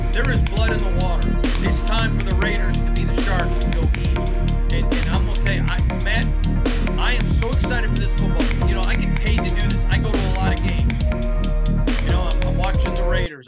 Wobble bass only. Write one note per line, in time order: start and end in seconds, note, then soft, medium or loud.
0.00 0.55 D#1 loud
0.57 1.42 D#1 loud
1.44 2.29 D#1 loud
2.31 3.16 D#1 loud
3.18 3.60 D#1 medium
3.61 4.03 F#1 medium
4.05 4.90 D#1 loud
4.91 5.77 D#1 loud
5.78 6.64 D#1 loud
6.66 7.51 D#1 medium
7.53 8.38 D#1 loud
8.40 9.25 D#1 medium
9.27 10.12 D#1 loud
10.14 10.99 F#1 medium
11.01 11.86 D#1 loud
11.87 12.73 D#1 medium
12.74 13.26 D#1 loud